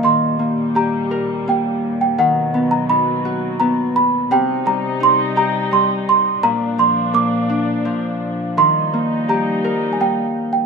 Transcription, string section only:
\new Staff \with { instrumentName = "String section" } { \clef bass \time 3/4 \key ees \major \tempo 4 = 85 << { <bes, g>2. | <b, fis>2. | <g ees'>2. | <f d'>2. |
<g ees'>2. | } \\ { ees,2.~ | ees,2. | c2. | bes,2. |
r2. | } >> }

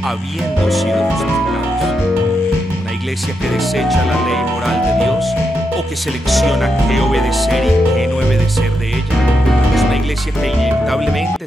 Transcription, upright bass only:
\new Staff \with { instrumentName = "Upright bass" } { \clef bass \time 4/4 \key e \minor \tempo 4 = 168 fis,4. fis,4. b,,4~ | b,,4. fis,4. fis,4~ | fis,4. b,,4. e,4~ | e,4. b,,4. e,4~ |
e,4. bis,,4. a,,4~ | a,,4. e,4. aes,,4~ | aes,,4. c,4. g,,4~ | g,,4. d,4. fis,4 | }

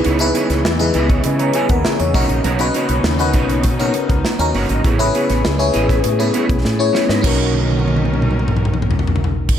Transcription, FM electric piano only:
\new Staff \with { instrumentName = "FM electric piano" } { \time 4/4 \key b \major \tempo 4 = 100 << { r2 <dis'' b''>16 <cis'' ais''>16 <b' gis''>16 <ais' fis''>16 <gis' e''>16 <e' cis''>8 r16 | r1 | r1 | r1 | } \\ { r16 <dis' e' gis' b'>8. r16 <dis' e' gis' b'>8. r4. <cis' dis' fis' ais'>8 | r16 <cis' dis' fis' b'>8. r16 <cis' dis' fis' b'>8. r16 <cis' dis' fis' ais'>8. r16 <cis' dis' fis' ais'>8. | r16 <cis' e' gis' b'>8. r16 <cis' e' gis' cis''>8. r16 <cis' e' gis' b'>8. r16 <cis' e' gis' cis''>8. | <cis' dis' fis' ais'>1 | } >> }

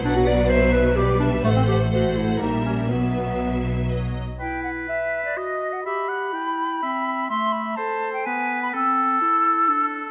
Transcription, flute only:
\new Staff \with { instrumentName = "Flute" } { \time 3/4 \key e \minor \tempo 4 = 125 r2. | r2. | r2. | g''8 fis''8 e''8. d''16 dis''8. fis''16 |
b''2. | c'''8 b''8 a''8. g''16 gis''8. b''16 | e'''2. | }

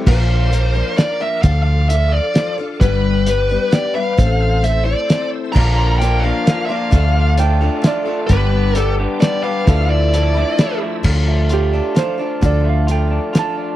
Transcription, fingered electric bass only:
\new Staff \with { instrumentName = "Fingered electric bass" } { \clef bass \time 3/4 \key d \minor \tempo 4 = 131 bes,,2 r4 | d,2 r4 | g,,2 r4 | a,,2 r4 |
bes,,2 r4 | d,2 r4 | g,,2 r4 | d,2 r4 |
d,2 r4 | d,2 r4 | }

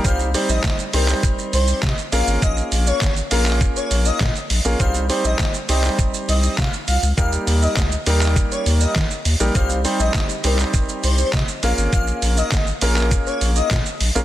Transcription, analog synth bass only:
\new Staff \with { instrumentName = "Analog synth bass" } { \clef bass \time 4/4 \key c \phrygian \tempo 4 = 101 c,8. bes,,16 r8 c,8 r8 c,8 c16 r16 bes,,16 aes,,16 | bes,,8 bes,,8 aes,,8 bes,,8. r16 bes,,8 bes,16 r16 bes,,16 bes,,16 | c,8. bes,,16 r8 c,8 r8 c,8 c16 r16 c,16 des,16 | ees,8 ees,8 des,8 ees,8. r16 ees,8 ees16 r16 ees,16 bes,,16 |
c,8. bes,,16 r8 c,8 r8 c,8 c16 r16 bes,,16 aes,,16 | bes,,8 bes,,8 aes,,8 bes,,8. r16 bes,,8 bes,16 r16 bes,,16 bes,,16 | }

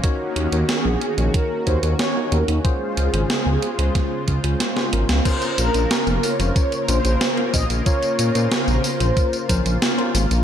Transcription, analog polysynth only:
\new Staff \with { instrumentName = "Analog polysynth" } { \time 4/4 \key bes \minor \tempo 4 = 92 r4 aes'4 bes'8 c''8 des''8 bes'8 | aes'2. r4 | c''8 bes'4 des''8 des''8 c''4 ees''8 | des''4 c''2~ c''8 r8 | }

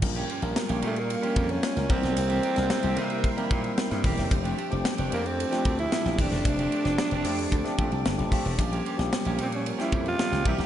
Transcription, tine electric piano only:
\new Staff \with { instrumentName = "Tine electric piano" } { \time 4/4 \key bes \lydian \tempo 4 = 112 << { r1 | r1 | r1 | r2 r8 a''8 r8 f''8 |
r1 | } \\ { <g bes des' f' bes'>8 r16 <g bes des' f' bes'>8 r16 <g bes des' f' bes'>8 r16 <g bes c' des' f' bes'>8. r16 <g bes des' f' bes'>16 <g bes c' e' bes'>8~ | <g bes c' e' bes'>8 r16 <g bes c' e' bes'>8 r16 <g bes c' e' bes'>8 r16 <g bes c' ees' e' bes'>8. r16 <g bes c' e' bes'>8 r16 | <f a c' d' g'>8 r16 <f a c' d' g'>8 r16 <f a c' d' g'>8 r16 <f a c' d' f' g'>8. r16 <f a c' d' g'>8 r16 | <f a c' d' g'>8 r16 <f a c' d' g'>8 r16 <f a c' d' g'>8 r16 <f a c' d' g'>8. r16 <f a c' d' g'>8 r16 |
<f g bes des' g'>8 r16 <f g bes des' g'>8 r16 <f g bes des' g'>8 r16 <f g bes des' g'>8. r16 <f g bes des' g'>16 <e g bes c' g'>8 | } >> }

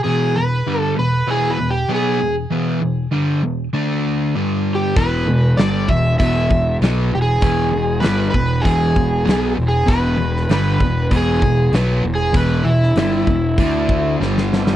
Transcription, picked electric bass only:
\new Staff \with { instrumentName = "Picked electric bass" } { \clef bass \time 4/4 \key d \lydian \tempo 4 = 98 r1 | r1 | e,,8 e,,8 g,,8 e,,8 e,,8 e,,8 b,,8 e,,8 | e,,8 e,,8 g,,8 e,,8 e,,8 e,,8 b,,8 e,,8 |
e,,8 e,,8 g,,8 e,,8 e,,8 e,,8 b,,8 e,,8 | e,,8 e,,8 g,,8 e,,8 d,4 g,,4 | }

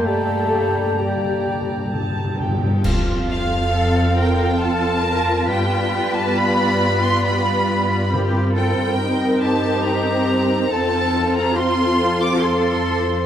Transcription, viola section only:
\new Staff \with { instrumentName = "Viola section" } { \time 3/4 \key f \mixolydian \tempo 4 = 69 << { a'4 g'4 r4 | f'2.~ | f'2.~ | f'4 ees'2 |
f'2. | } \\ { r2. | c'2. | b2. | c'2.~ |
c'2. | } >> }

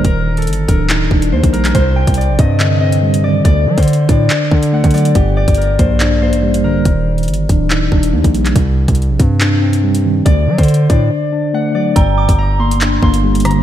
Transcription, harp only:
\new Staff \with { instrumentName = "Harp" } { \time 4/4 \key g \minor \tempo 4 = 141 bes'8. a'8. bes'4. c''8 bes'8 | c''8 g''8 d''8 ees''4 ees''4 d''8 | d''8. c''8. d''4. fis''8 d''8 | g'8 d''8 bes'8 c''4 c''4 bes'8 |
r1 | r1 | d''8. c''8. d''4. fis''8 d''8 | g''8 d'''8 bes''8 c'''4 c'''4 bes''8 | }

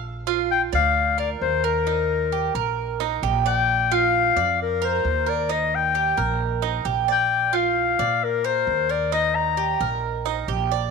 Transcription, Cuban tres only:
\new Staff \with { instrumentName = "Cuban tres" } { \time 4/4 \key bes \major \tempo 4 = 132 r8 f'4 d''4 bes'4 bes'8 | ees'4 g'8 bes'4 ees'8 g'8 d''8~ | d''8 f'4 d''4 bes'4 bes'8 | ees'4 g'8 bes'4 ees'8 g'8 d''8~ |
d''8 f'4 d''4 bes'4 bes'8 | ees'4 g'8 bes'4 ees'8 g'8 d''8 | }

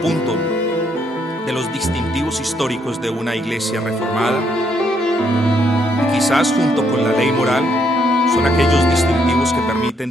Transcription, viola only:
\new Staff \with { instrumentName = "Viola" } { \time 4/4 \key a \minor \tempo 4 = 75 c16 e16 a16 e16 c16 e16 a16 e16 c16 e16 a16 e16 c16 e16 a16 e16 | a2 b8 b8 c'8 b8 | a4 c'8 b8 a8 c'8 b8 a8 | }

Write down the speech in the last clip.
punto de los distintivos históricos de una iglesia reformada y quizás junto con la ley moral son aquellos distintivos que permiten